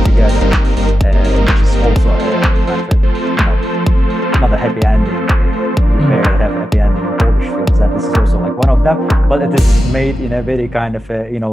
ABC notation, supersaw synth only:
X:1
M:4/4
L:1/16
Q:1/4=126
K:Gm
V:1 name="Supersaw synth"
[G,B,CEB]3 [G,B,CEB]3 [G,B,CEB] z2 [G,B,CEB]3 [G,B,CEB]4 | [F,A,CAc]3 [F,A,CAc]3 [F,A,CAc] z2 [F,A,CAc]3 [F,A,CAc]4 | [F,A,CAc]3 [F,A,CAc]3 [F,A,CAc] z2 [F,A,CAc]3 [F,A,CAc]4 | [F,CDBd]3 [F,CDBd]3 [F,CDBd] z2 [F,CDBd]3 [F,CDBd]4 |
[F,CDBd]3 [F,CDBd]3 [F,CDBd] z2 [F,CDBd]2 [F,CDBg]3 [F,CDBf]2 | [G,B,DFB]2 z12 z2 |]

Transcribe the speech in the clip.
together uh, which is also a kind of a you know not a happy ending uh, you mm. barely have a happy ending in polish films and this is also like one of them but it is made in a very kind of a you know